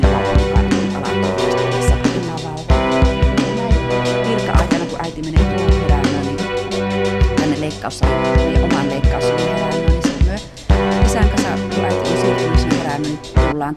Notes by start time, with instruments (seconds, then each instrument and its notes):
0.03 string section G2 G3 F#4 B4, bassoon G2, kick, closed hi-hat
0.25 closed hi-hat
0.35 kick, closed hi-hat
0.56 kick, closed hi-hat
0.72 snare, clap
0.90 closed hi-hat
1.03 string section G2 G3 F#4 B4, closed hi-hat
1.23 bassoon F#2, closed hi-hat
1.36 string section B2 F#4 G4 B4, closed hi-hat
1.57 closed hi-hat
1.71 closed hi-hat
1.88 kick, closed hi-hat
2.05 snare, clap
2.23 closed hi-hat
2.37 closed hi-hat
2.57 closed hi-hat
2.69 string section C3 G3 E4 B4, bassoon C3, kick, closed hi-hat
2.91 closed hi-hat
3.02 kick, closed hi-hat
3.22 kick, closed hi-hat
3.38 snare, clap
3.57 closed hi-hat
3.70 string section B2 G3 E4 B4, kick, closed hi-hat
3.89 bassoon B2, closed hi-hat
4.05 closed hi-hat
4.24 closed hi-hat
4.38 closed hi-hat
4.55 kick, closed hi-hat
4.72 snare, clap
4.89 closed hi-hat
5.04 closed hi-hat
5.23 closed hi-hat
5.36 string section G2 G3 F#4 B4, kick, closed hi-hat
5.58 closed hi-hat
5.69 kick, closed hi-hat
5.89 kick, closed hi-hat
6.05 snare, clap
6.23 closed hi-hat
6.37 string section G2 G3 F#4 B4, closed hi-hat
6.57 closed hi-hat
6.70 string section G2 G3 F#4 B4, closed hi-hat
6.90 closed hi-hat
7.05 closed hi-hat
7.21 kick, closed hi-hat
7.38 snare, clap
7.56 closed hi-hat
7.70 closed hi-hat
7.90 closed hi-hat
8.03 string section C3 G3 E4 B4, bassoon C3, kick, closed hi-hat
8.24 closed hi-hat
8.35 kick, closed hi-hat
8.55 kick, closed hi-hat
8.71 snare, clap
8.90 closed hi-hat
9.03 string section B2 G3 E4 B4, kick, closed hi-hat
9.22 bassoon B2, closed hi-hat
9.38 closed hi-hat
9.57 closed hi-hat
9.71 closed hi-hat
9.88 kick, closed hi-hat
10.05 snare, clap
10.21 kick, closed hi-hat
10.37 closed hi-hat
10.57 closed hi-hat
10.70 string section G2 G3 F#4 B4, bassoon G2, kick, closed hi-hat
10.91 closed hi-hat
11.02 kick, closed hi-hat
11.22 kick, closed hi-hat
11.38 snare, clap
11.57 closed hi-hat
11.70 string section G2 G3 F#4 B4, closed hi-hat
11.89 bassoon F#2, closed hi-hat
12.03 string section B2 F#4 G4 B4, closed hi-hat
12.24 closed hi-hat
12.38 closed hi-hat
12.55 kick, closed hi-hat
12.71 snare, clap
12.89 closed hi-hat
13.04 closed hi-hat
13.24 closed hi-hat
13.36 string section C3 G3 E4 B4, bassoon C3, kick, closed hi-hat